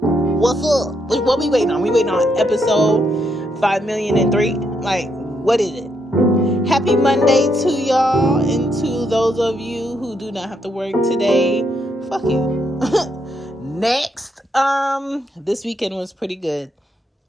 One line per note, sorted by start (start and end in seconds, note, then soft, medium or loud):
0.02 4.10 D#2 soft
0.02 4.12 G3 soft
0.02 1.36 D4 soft
0.07 1.59 F4 medium
1.11 1.42 A#4 medium
1.37 1.72 D4 soft
1.60 1.84 F4 medium
1.88 2.06 A#4 medium
2.13 2.44 C5 medium
2.38 2.74 B4 medium
2.62 2.85 A#4 medium
2.76 4.11 D#3 soft
2.76 4.12 F3 soft
2.76 4.12 D#4 soft
2.88 5.41 G4 medium
4.09 6.14 D2 medium
4.09 6.15 C3 soft
4.09 6.14 G#3 medium
4.15 6.16 F4 medium
6.13 8.14 G2 medium
6.13 8.18 F3 medium
6.13 8.19 G#3 medium
6.18 6.86 B3 medium
6.88 7.18 B3 medium
6.88 7.18 G4 medium
6.88 7.18 G#4 medium
6.88 7.18 B4 medium
7.17 7.23 C#5 medium
7.21 8.23 D4 medium
7.21 8.17 G#4 medium
7.21 8.17 B4 medium
7.21 8.85 D5 medium
8.13 12.23 C2 medium
8.13 12.24 G2 soft
8.17 12.25 D#3 soft
8.17 12.26 F3 soft
8.22 10.93 A#3 soft
8.22 12.28 D4 medium
10.93 11.25 A#3 medium
10.93 11.25 F4 medium
10.93 11.25 G4 medium
10.93 11.24 A#4 medium
11.28 12.26 C4 medium
11.28 12.24 F4 medium
11.28 12.24 G4 medium
11.28 12.92 C5 medium
12.23 13.88 D2 soft
12.23 13.88 D3 soft
12.23 13.88 F#3 soft
12.28 13.88 C4 medium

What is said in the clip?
What's up? What we waiting on? We waiting on episode five million and three. Like, what is it? Happy Monday to y'all and to those of you who do not have to work today. Fuck you. Next, um, this weekend was pretty good.